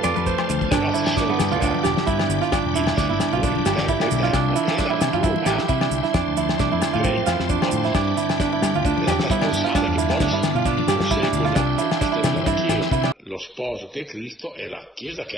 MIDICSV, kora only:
0, 0, Header, 1, 2, 480
1, 0, Start_track
1, 0, Tempo, 451807
1, 761, Time_signature, 4, 2, 24, 8
1, 13940, End_track
2, 0, Start_track
2, 0, Title_t, "Kora"
2, 0, Program_c, 0, 46
2, 0, Note_on_c, 0, 65, 83
2, 0, Note_on_c, 0, 67, 75
2, 0, Note_on_c, 0, 69, 77
2, 0, Note_on_c, 0, 71, 96
2, 36, Note_on_c, 0, 74, 110
2, 163, Note_off_c, 0, 71, 0
2, 168, Note_on_c, 0, 71, 76
2, 281, Note_on_c, 0, 72, 87
2, 345, Note_off_c, 0, 71, 0
2, 756, Note_on_c, 0, 62, 93
2, 915, Note_off_c, 0, 65, 0
2, 948, Note_off_c, 0, 67, 0
2, 995, Note_on_c, 0, 64, 67
2, 1198, Note_off_c, 0, 69, 0
2, 1213, Note_off_c, 0, 74, 0
2, 1234, Note_off_c, 0, 62, 0
2, 1238, Note_on_c, 0, 62, 83
2, 1377, Note_on_c, 0, 59, 75
2, 1441, Note_off_c, 0, 72, 0
2, 1609, Note_on_c, 0, 65, 73
2, 1673, Note_off_c, 0, 64, 0
2, 1708, Note_off_c, 0, 62, 0
2, 1712, Note_on_c, 0, 62, 84
2, 1946, Note_on_c, 0, 67, 87
2, 2194, Note_on_c, 0, 64, 92
2, 2258, Note_off_c, 0, 65, 0
2, 2318, Note_off_c, 0, 62, 0
2, 2323, Note_on_c, 0, 62, 76
2, 2564, Note_on_c, 0, 65, 75
2, 2628, Note_off_c, 0, 64, 0
2, 2677, Note_off_c, 0, 62, 0
2, 2681, Note_on_c, 0, 62, 94
2, 2925, Note_on_c, 0, 64, 74
2, 2989, Note_off_c, 0, 65, 0
2, 3153, Note_off_c, 0, 62, 0
2, 3158, Note_on_c, 0, 62, 94
2, 3283, Note_off_c, 0, 64, 0
2, 3287, Note_on_c, 0, 64, 72
2, 3357, Note_off_c, 0, 59, 0
2, 3447, Note_off_c, 0, 67, 0
2, 3534, Note_on_c, 0, 65, 73
2, 3598, Note_off_c, 0, 64, 0
2, 3648, Note_off_c, 0, 62, 0
2, 3652, Note_on_c, 0, 62, 84
2, 3887, Note_on_c, 0, 67, 85
2, 4131, Note_on_c, 0, 64, 92
2, 4195, Note_off_c, 0, 65, 0
2, 4259, Note_off_c, 0, 62, 0
2, 4263, Note_on_c, 0, 62, 75
2, 4492, Note_on_c, 0, 65, 80
2, 4556, Note_off_c, 0, 64, 0
2, 4600, Note_off_c, 0, 62, 0
2, 4604, Note_on_c, 0, 62, 104
2, 4839, Note_on_c, 0, 64, 81
2, 4903, Note_off_c, 0, 65, 0
2, 5078, Note_off_c, 0, 62, 0
2, 5082, Note_on_c, 0, 62, 85
2, 5202, Note_off_c, 0, 64, 0
2, 5207, Note_on_c, 0, 64, 80
2, 5387, Note_off_c, 0, 67, 0
2, 5453, Note_on_c, 0, 65, 77
2, 5517, Note_off_c, 0, 64, 0
2, 5555, Note_on_c, 0, 64, 91
2, 5619, Note_off_c, 0, 65, 0
2, 5801, Note_on_c, 0, 67, 87
2, 6039, Note_off_c, 0, 64, 0
2, 6043, Note_on_c, 0, 64, 87
2, 6169, Note_off_c, 0, 62, 0
2, 6173, Note_on_c, 0, 62, 73
2, 6404, Note_off_c, 0, 64, 0
2, 6408, Note_on_c, 0, 64, 70
2, 6519, Note_off_c, 0, 62, 0
2, 6523, Note_on_c, 0, 62, 101
2, 6765, Note_off_c, 0, 64, 0
2, 6770, Note_on_c, 0, 64, 73
2, 7006, Note_off_c, 0, 62, 0
2, 7010, Note_on_c, 0, 62, 88
2, 7135, Note_off_c, 0, 64, 0
2, 7139, Note_on_c, 0, 64, 75
2, 7302, Note_off_c, 0, 67, 0
2, 7364, Note_on_c, 0, 65, 74
2, 7428, Note_off_c, 0, 64, 0
2, 7479, Note_on_c, 0, 60, 80
2, 7710, Note_off_c, 0, 65, 0
2, 7714, Note_on_c, 0, 65, 86
2, 7956, Note_off_c, 0, 62, 0
2, 7960, Note_on_c, 0, 62, 86
2, 8090, Note_off_c, 0, 60, 0
2, 8094, Note_on_c, 0, 60, 74
2, 8335, Note_on_c, 0, 64, 72
2, 8399, Note_off_c, 0, 65, 0
2, 8438, Note_off_c, 0, 62, 0
2, 8442, Note_on_c, 0, 62, 94
2, 8675, Note_off_c, 0, 64, 0
2, 8680, Note_on_c, 0, 64, 70
2, 8920, Note_off_c, 0, 62, 0
2, 8924, Note_on_c, 0, 62, 89
2, 9052, Note_off_c, 0, 64, 0
2, 9056, Note_on_c, 0, 64, 74
2, 9300, Note_on_c, 0, 65, 73
2, 9364, Note_off_c, 0, 64, 0
2, 9398, Note_off_c, 0, 62, 0
2, 9402, Note_on_c, 0, 62, 88
2, 9640, Note_on_c, 0, 67, 89
2, 9886, Note_on_c, 0, 64, 85
2, 9950, Note_off_c, 0, 65, 0
2, 10005, Note_off_c, 0, 62, 0
2, 10007, Note_off_c, 0, 60, 0
2, 10009, Note_on_c, 0, 62, 74
2, 10241, Note_on_c, 0, 65, 74
2, 10305, Note_off_c, 0, 64, 0
2, 10354, Note_off_c, 0, 62, 0
2, 10359, Note_on_c, 0, 62, 92
2, 10600, Note_on_c, 0, 64, 75
2, 10664, Note_off_c, 0, 65, 0
2, 10841, Note_off_c, 0, 62, 0
2, 10845, Note_on_c, 0, 62, 84
2, 10970, Note_off_c, 0, 64, 0
2, 10974, Note_on_c, 0, 64, 75
2, 11141, Note_off_c, 0, 67, 0
2, 11215, Note_on_c, 0, 65, 72
2, 11279, Note_off_c, 0, 64, 0
2, 11318, Note_off_c, 0, 62, 0
2, 11322, Note_on_c, 0, 62, 91
2, 11562, Note_on_c, 0, 67, 91
2, 11800, Note_on_c, 0, 64, 89
2, 11863, Note_off_c, 0, 65, 0
2, 11921, Note_off_c, 0, 62, 0
2, 11925, Note_on_c, 0, 62, 81
2, 12159, Note_on_c, 0, 65, 84
2, 12223, Note_off_c, 0, 64, 0
2, 12268, Note_off_c, 0, 62, 0
2, 12272, Note_on_c, 0, 62, 100
2, 12515, Note_on_c, 0, 64, 78
2, 12579, Note_off_c, 0, 65, 0
2, 12754, Note_off_c, 0, 62, 0
2, 12758, Note_on_c, 0, 62, 90
2, 12874, Note_off_c, 0, 64, 0
2, 12878, Note_on_c, 0, 64, 78
2, 13062, Note_off_c, 0, 67, 0
2, 13239, Note_off_c, 0, 64, 0
2, 13243, Note_on_c, 0, 64, 88
2, 13720, Note_off_c, 0, 64, 0
2, 13725, Note_on_c, 0, 64, 80
2, 13852, Note_off_c, 0, 62, 0
2, 13856, Note_on_c, 0, 62, 78
2, 13940, Note_off_c, 0, 62, 0
2, 13940, Note_off_c, 0, 64, 0
2, 13940, End_track
0, 0, End_of_file